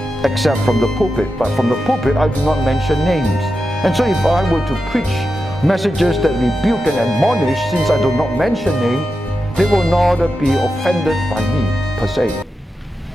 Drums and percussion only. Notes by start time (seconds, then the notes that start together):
0.10 tambourine
0.55 tambourine
1.45 tambourine
1.90 tambourine
2.35 tambourine
3.24 tambourine
3.70 tambourine
4.14 tambourine
5.04 tambourine
5.20 tambourine
5.95 tambourine
6.86 tambourine
7.31 tambourine
7.76 tambourine
8.66 tambourine
9.12 tambourine
9.56 tambourine
10.46 tambourine
10.91 tambourine
11.37 tambourine
11.53 tambourine
11.83 tambourine
11.98 tambourine
12.29 tambourine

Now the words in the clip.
except from the pulpit. But from the pulpit, I do not mention names. And so if I were to preach messages that rebuke and admonish, since I do not mention name, they will not be offended by me per se.